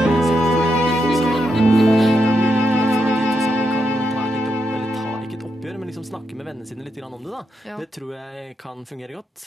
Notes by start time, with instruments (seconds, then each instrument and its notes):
0.05 grand piano E2, cello B3, viola G#4, violin B4
0.51 grand piano B3
1.02 grand piano D4 G#4
1.52 grand piano A2, cello A3, viola C4, violin A4
1.59 grand piano A3
1.66 grand piano C4
1.73 grand piano E4
1.80 grand piano A4
1.87 grand piano E5